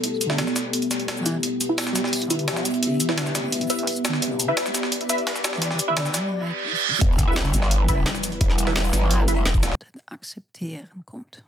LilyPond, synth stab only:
\new Staff \with { instrumentName = "Synth stab" } { \time 4/4 \key e \minor \tempo 4 = 172 r8. <e' b' e''>4.~ <e' b' e''>16 r4 <e' b' e''>16 r16 | r8. <e' b' e''>4.~ <e' b' e''>16 <e' b' e''>16 r4 r16 | r8. <e' b' e''>4.~ <e' b' e''>16 <e' b' e''>16 r4 r16 | r8. <e' b' e''>4.~ <e' b' e''>16 <e' b' e''>16 r4 r16 |
r8. <e' b' e''>4~ <e' b' e''>16 r2 | r8. <e' b' e''>4.~ <e' b' e''>16 <e' b' e''>16 r4 r16 | r8. <e' b' e''>4.~ <e' b' e''>16 <e' b' e''>16 r4 r16 | }